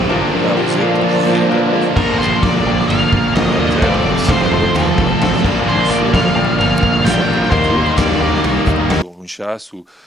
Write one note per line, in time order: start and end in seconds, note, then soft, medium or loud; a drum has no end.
0.00 0.10 G3 loud
0.00 0.10 C4 loud
0.00 0.11 G4 loud
0.00 0.32 G4 loud
0.09 1.25 A#2 medium
0.09 0.32 A#2 loud
0.09 1.25 D3 medium
0.09 0.32 D3 loud
0.09 1.92 F3 medium
0.09 1.26 F3 loud
0.09 0.33 A#3 loud
0.09 1.92 A#3 soft
0.09 1.26 A#3 loud
0.09 0.29 D4 loud
0.09 0.33 D4 loud
0.09 1.93 D4 medium
0.09 1.25 D4 loud
0.09 0.29 F4 loud
0.09 0.34 F4 loud
0.09 0.29 A#4 loud
0.33 0.54 A#2 medium
0.33 0.55 D3 loud
0.33 0.55 F3 medium
0.33 0.56 A#3 medium
0.33 0.52 D4 medium
0.33 0.56 D4 loud
0.33 0.53 F4 medium
0.33 0.57 F4 loud
0.33 0.53 A#4 loud
0.55 0.78 A#2 medium
0.55 0.78 D3 loud
0.55 0.79 F3 loud
0.55 0.79 A#3 loud
0.55 0.76 D4 loud
0.55 0.80 D4 medium
0.55 0.76 F4 loud
0.55 0.80 F4 medium
0.55 0.76 G4 loud
0.79 1.01 A#2 medium
0.79 1.01 D3 loud
0.79 1.01 F3 medium
0.79 1.02 A#3 medium
0.79 0.98 D4 medium
0.79 1.02 D4 loud
0.79 0.99 F4 medium
0.79 1.03 F4 loud
0.79 0.98 A4 loud
0.79 1.04 F5 loud
1.02 1.23 A#2 loud
1.02 1.24 D3 loud
1.02 1.26 F3 loud
1.02 1.25 A#3 medium
1.02 1.22 D4 medium
1.02 1.25 D4 loud
1.02 1.22 F4 medium
1.02 1.25 F4 loud
1.02 1.22 A#4 medium
1.02 1.26 D5 medium
1.24 1.47 A#2 medium
1.24 1.47 D3 loud
1.24 1.48 A#3 loud
1.24 1.49 A#3 medium
1.24 1.45 D4 medium
1.24 1.48 D4 loud
1.24 1.48 D4 medium
1.24 1.45 F4 medium
1.24 1.49 F4 loud
1.24 1.45 A#4 medium
1.24 1.49 C5 medium
1.28 1.48 A#2 medium
1.28 1.49 D3 medium
1.28 1.49 F3 medium
1.48 1.71 A#2 medium
1.48 1.95 A#2 loud
1.48 1.71 D3 loud
1.48 1.95 D3 medium
1.48 1.96 F3 medium
1.48 1.72 A#3 loud
1.48 1.68 D4 loud
1.48 1.72 D4 loud
1.48 1.68 F4 loud
1.48 1.73 F4 loud
1.48 1.68 A#4 loud
1.48 1.73 B4 loud
1.53 1.96 A#3 loud
1.53 1.96 D4 loud
1.72 1.94 A#2 medium
1.72 1.95 D3 loud
1.72 1.95 F3 medium
1.72 1.94 G#3 medium
1.72 1.95 A#3 loud
1.72 1.92 D4 medium
1.72 1.95 D4 medium
1.72 1.95 F4 loud
1.72 1.92 F4 medium
1.72 1.95 F4 loud
1.72 1.92 A#4 medium
1.95 2.11 A#1 medium
1.95 3.56 A#2 medium
1.95 2.18 A#2 loud
1.95 3.57 D3 medium
1.95 2.20 F3 loud
1.95 3.57 A#3 loud
1.95 2.19 A#3 loud
1.95 3.57 D4 loud
1.95 2.20 D4 loud
1.95 3.79 F4 medium
1.95 2.15 F4 loud
1.95 3.57 F4 medium
1.95 3.79 A#4 medium
1.95 2.15 A#4 medium
1.95 2.19 A#4 medium
1.95 2.15 D5 medium
1.95 3.79 D5 medium
1.95 2.15 F5 loud
1.95 3.79 F5 medium
1.95 kick loud
1.95 crash loud
2.19 2.34 A#1 medium
2.19 2.41 A#2 medium
2.19 2.42 F3 medium
2.19 2.43 A#3 medium
2.19 2.43 D4 medium
2.19 2.38 F4 medium
2.19 2.38 A#4 medium
2.19 2.43 C5 medium
2.19 2.38 D5 medium
2.19 2.38 G5 medium
2.42 2.57 A#1 medium
2.42 2.64 A#2 loud
2.42 2.66 F3 loud
2.42 2.66 A#3 loud
2.42 2.66 D4 loud
2.42 2.61 F4 medium
2.42 2.61 A#4 medium
2.42 2.87 D5 medium
2.42 2.61 D5 medium
2.42 2.61 F5 medium
2.42 kick loud
2.42 snare loud
2.42 ride bell medium
2.65 2.81 A#1 medium
2.65 2.87 A#2 medium
2.65 2.88 F3 medium
2.65 2.88 A#3 medium
2.65 2.89 D4 loud
2.65 2.85 F4 medium
2.65 2.85 A#4 medium
2.65 2.85 D5 medium
2.65 2.85 G5 loud
2.80 snare soft
2.88 3.04 G1 medium
2.88 3.11 A#2 loud
2.88 3.12 F3 loud
2.88 3.12 A#3 loud
2.88 3.12 D4 loud
2.88 3.08 F4 medium
2.88 3.08 A#4 medium
2.88 3.08 D5 medium
2.88 3.35 F5 loud
2.88 3.08 F5 medium
2.88 ride bell medium
3.12 3.27 A#1 medium
3.12 3.34 A#2 medium
3.12 3.35 F3 medium
3.12 3.35 A#3 medium
3.12 3.36 D4 loud
3.12 3.31 F4 medium
3.12 3.31 A#4 medium
3.12 3.31 D5 medium
3.12 3.31 F5 medium
3.12 kick medium
3.34 3.49 A#1 medium
3.34 3.57 A#2 loud
3.34 3.59 F3 loud
3.34 3.58 A#3 loud
3.34 3.59 D4 loud
3.34 3.54 F4 medium
3.34 3.54 A#4 medium
3.34 3.54 D5 medium
3.34 3.59 D#5 loud
3.34 3.54 G5 medium
3.34 snare loud
3.34 ride bell medium
3.57 3.73 D#2 loud
3.57 3.80 A#2 medium
3.57 3.81 A#2 medium
3.57 3.81 D3 medium
3.57 3.82 F3 medium
3.57 3.80 A#3 medium
3.57 3.81 A#3 medium
3.57 3.80 D4 medium
3.57 3.81 D4 medium
3.57 3.84 F4 loud
3.57 3.77 F4 medium
3.57 3.77 A#4 medium
3.57 3.77 D5 medium
3.57 3.82 D#5 medium
3.57 3.77 F5 medium
3.81 3.96 F1 medium
3.81 5.41 F2 loud
3.81 4.03 F2 medium
3.81 5.42 C3 loud
3.81 4.04 C3 loud
3.81 5.43 F3 loud
3.81 4.05 F3 loud
3.81 4.05 A3 loud
3.81 5.43 A3 loud
3.81 4.06 C4 loud
3.81 5.43 C4 loud
3.81 5.42 F4 medium
3.81 4.00 F4 loud
3.81 5.46 F4 loud
3.81 5.41 A4 medium
3.81 4.00 A4 medium
3.81 5.41 C5 medium
3.81 4.00 C5 medium
3.81 4.30 D5 loud
3.81 5.41 F5 medium
3.81 4.00 F5 loud
3.81 kick loud
3.81 ride bell medium
4.05 4.19 F1 medium
4.05 4.26 F2 medium
4.05 4.27 C3 medium
4.05 4.28 F3 medium
4.05 4.28 A3 medium
4.05 4.28 C4 medium
4.05 4.23 F4 medium
4.05 4.23 A4 medium
4.05 4.23 C5 medium
4.05 4.23 F5 medium
4.27 4.42 F1 medium
4.27 4.50 F2 loud
4.27 4.51 C3 loud
4.27 4.52 F3 loud
4.27 4.52 A3 loud
4.27 4.52 C4 loud
4.27 4.46 F4 medium
4.27 4.46 A4 medium
4.27 4.46 C5 medium
4.27 4.40 C5 medium
4.27 4.46 F5 medium
4.27 kick loud
4.27 snare loud
4.27 ride bell medium
4.43 4.52 C5 medium
4.51 4.66 F1 medium
4.51 4.74 F2 medium
4.51 4.74 C3 medium
4.51 4.76 F3 medium
4.51 4.75 A3 medium
4.51 4.76 C4 medium
4.51 4.69 F4 loud
4.51 4.70 A4 medium
4.51 4.70 C5 medium
4.51 4.76 C5 medium
4.51 4.70 D#5 loud
4.74 4.89 D#2 medium
4.74 4.97 F2 medium
4.74 4.97 C3 loud
4.74 4.99 F3 loud
4.74 4.99 A3 loud
4.74 4.99 C4 loud
4.74 4.93 F4 medium
4.74 4.93 A4 medium
4.74 5.41 A4 medium
4.74 4.92 C5 medium
4.74 4.93 F5 medium
4.74 ride bell medium
4.97 5.12 F1 medium
4.97 5.20 F2 medium
4.97 5.20 C3 medium
4.97 5.22 F3 medium
4.97 5.21 A3 medium
4.97 5.22 C4 medium
4.97 5.16 F4 medium
4.97 5.16 A4 medium
4.97 5.16 C5 medium
4.97 5.16 F5 medium
4.97 kick medium
5.20 5.35 A1 medium
5.20 5.42 F2 loud
5.20 5.42 C3 loud
5.20 5.44 F3 loud
5.20 5.43 A3 loud
5.20 5.43 C4 loud
5.20 5.39 F4 medium
5.20 5.39 A4 medium
5.20 5.39 C5 medium
5.20 5.39 F5 medium
5.20 snare loud
5.20 ride bell medium
5.42 5.59 A#1 loud
5.42 7.03 A#2 loud
5.42 5.65 A#2 medium
5.42 7.04 D3 loud
5.42 5.67 F3 loud
5.42 7.06 A#3 loud
5.42 5.67 A#3 loud
5.42 7.05 D4 loud
5.42 5.67 D4 loud
5.42 5.80 F4 medium
5.42 7.50 F4 medium
5.42 7.08 F4 loud
5.42 5.81 A#4 medium
5.42 7.50 A#4 medium
5.42 5.80 D5 medium
5.42 7.50 D5 medium
5.42 5.81 F5 medium
5.42 7.50 F5 medium
5.42 kick loud
5.42 crash loud
5.66 5.81 A#1 medium
5.66 5.89 A#2 medium
5.66 5.91 F3 loud
5.66 5.91 A#3 loud
5.66 5.91 D4 loud
5.66 5.91 C5 medium
5.89 6.04 A#1 medium
5.89 6.13 A#2 medium
5.89 6.14 F3 medium
5.89 6.15 A#3 loud
5.89 6.15 D4 medium
5.89 6.08 F4 medium
5.89 6.08 A#4 medium
5.89 6.08 D5 medium
5.89 6.13 D5 medium
5.89 6.08 F5 medium
6.13 6.28 A#1 loud
6.13 6.35 A#2 loud
6.13 6.37 F3 loud
6.13 6.37 A#3 loud
6.13 6.37 D4 loud
6.13 6.31 F4 medium
6.13 6.31 A#4 medium
6.13 6.31 D5 medium
6.13 6.31 F5 medium
6.13 6.56 F5 medium
6.13 kick medium
6.13 snare loud
6.13 ride bell medium
6.36 6.50 A#1 medium
6.36 6.59 A#2 medium
6.36 6.61 F3 medium
6.36 6.61 A#3 loud
6.36 6.61 D4 medium
6.36 6.54 F4 loud
6.36 6.54 A#4 medium
6.36 6.54 D5 loud
6.36 6.54 G5 loud
6.58 6.74 G1 loud
6.58 6.82 A#2 loud
6.58 6.83 F3 loud
6.58 6.84 A#3 loud
6.58 6.83 D4 loud
6.58 6.77 F4 medium
6.58 6.77 A#4 medium
6.58 6.77 D5 medium
6.58 6.80 F5 loud
6.58 6.77 F5 medium
6.58 ride bell medium
6.81 6.97 A#1 loud
6.81 7.05 A#2 medium
6.81 7.06 F3 medium
6.81 7.07 A#3 loud
6.81 7.06 D4 loud
6.81 7.00 F4 medium
6.81 7.00 A#4 medium
6.81 7.01 D5 medium
6.81 7.05 F5 loud
6.81 7.00 F5 medium
6.81 kick medium
7.04 7.20 A#1 medium
7.04 7.26 A#2 medium
7.04 7.27 A#2 loud
7.04 7.27 D3 medium
7.04 7.29 F3 loud
7.04 7.52 A#3 medium
7.04 7.30 A#3 loud
7.04 7.28 D4 medium
7.04 7.29 D4 loud
7.04 7.23 F4 medium
7.04 7.23 A#4 medium
7.04 7.23 D5 medium
7.04 7.23 F5 medium
7.04 7.48 G5 loud
7.04 snare loud
7.04 ride bell medium
7.09 7.53 F4 medium
7.28 7.44 A#1 medium
7.28 7.50 A#2 medium
7.28 7.52 F3 medium
7.28 7.53 A#3 medium
7.28 7.51 D4 medium
7.28 7.46 F4 medium
7.28 7.46 A#4 medium
7.28 7.47 D5 medium
7.28 7.46 F5 loud
7.50 7.66 D#2 medium
7.50 9.02 D#3 loud
7.50 7.74 D#3 loud
7.50 7.74 G3 medium
7.50 9.02 A#3 loud
7.50 7.76 A#3 loud
7.50 9.02 D#4 medium
7.50 9.02 D#4 loud
7.50 7.76 D#4 loud
7.50 7.70 G4 loud
7.50 9.02 G4 medium
7.50 7.70 A#4 loud
7.50 9.02 A#4 medium
7.50 7.93 C5 medium
7.50 7.69 D#5 loud
7.50 7.70 F5 loud
7.50 9.02 F5 medium
7.50 kick loud
7.50 ride bell medium
7.54 9.02 G4 loud
7.74 7.90 D#2 medium
7.74 7.96 D#3 medium
7.74 7.97 G3 medium
7.74 7.98 A#3 medium
7.74 7.98 D#4 medium
7.74 7.93 G4 medium
7.74 7.93 A#4 medium
7.74 7.93 D#5 medium
7.74 7.93 F5 medium
7.96 8.12 D#2 medium
7.96 8.20 D#3 loud
7.96 8.21 G3 loud
7.96 8.22 A#3 loud
7.96 8.22 D#4 loud
7.96 8.16 G4 medium
7.96 8.16 A#4 medium
7.96 8.40 D5 medium
7.96 8.16 D#5 medium
7.96 8.16 F5 medium
7.96 kick loud
7.96 snare loud
7.96 ride bell medium
8.20 8.35 D#2 medium
8.20 8.43 D#3 medium
8.20 8.44 G3 medium
8.20 8.44 A#3 medium
8.20 8.45 D#4 medium
8.20 8.39 G4 loud
8.20 8.39 A#4 medium
8.20 8.39 D#5 medium
8.20 8.39 F5 loud
8.35 snare soft
8.44 8.59 C2 medium
8.44 8.65 D#3 loud
8.44 8.66 G3 medium
8.44 8.67 A#3 loud
8.44 8.67 D#4 loud
8.44 8.62 G4 medium
8.44 8.62 A#4 medium
8.44 8.62 D#5 medium
8.44 8.62 F5 medium
8.44 ride bell medium
8.66 8.81 D#2 medium
8.66 8.88 D#3 medium
8.66 8.89 G3 medium
8.66 8.90 A#3 medium
8.66 8.90 D#4 medium
8.66 8.85 G4 medium
8.66 8.85 A#4 medium
8.66 8.85 D#5 medium
8.66 8.85 F5 loud
8.66 kick medium
8.89 9.02 D#2 medium
8.89 9.02 D#3 loud
8.89 9.02 G3 loud
8.89 9.02 A#3 loud
8.89 9.02 D#4 loud
8.89 9.02 G4 medium
8.89 9.02 A#4 medium
8.89 9.02 D#5 medium
8.89 9.02 F5 loud
8.89 snare loud
8.89 ride bell medium